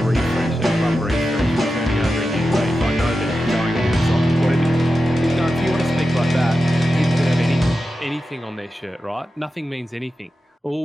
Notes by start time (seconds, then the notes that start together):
Already playing: E1
0.00 E2 B2
0.15 E1 E2 B2 E3, kick, open hi-hat
0.44 E1 E2 B2
0.62 A1 A2 E3 A3, snare, open hi-hat
0.91 E1 E2 B2
1.10 D2 D3 A3 D4, kick, open hi-hat
1.39 E1 E2 B2 E3, kick
1.56 D2 D3 A3 D4, snare, open hi-hat
1.86 G1 G2 D3 G3, kick
2.04 D2 D3 A3 D4, kick, open hi-hat
2.33 E1 E2 B2 E3
2.51 snare, open hi-hat
2.81 D2 D3 A3 D4, kick
2.99 G1 G2 D3 G3, kick, open hi-hat
3.27 E1 E2 B2 E3
3.45 A1 A2 E3 A3, snare
3.75 B1 B2 F#3 B3, mid tom
3.84 floor tom
3.92 E1 E2 B2, kick, crash
3.96 E3
4.23 crash
4.29 ride
4.36 crash
4.43 ride
4.53 crash
4.65 ride
4.74 crash
4.80 ride
4.85 crash
4.95 ride
5.06 crash
5.16 ride
5.24 crash
5.30 ride
5.37 crash
5.48 ride
5.58 crash
5.67 ride
5.74 crash
5.80 ride
5.89 crash
5.98 ride
6.09 crash
6.17 ride
6.23 crash
6.30 ride
6.40 crash
6.51 ride
6.61 crash
6.68 ride
6.73 crash
6.82 ride
6.93 crash
7.04 ride
7.11 crash
7.17 ride
7.23 crash
7.33 ride
7.43 crash
7.62 kick, crash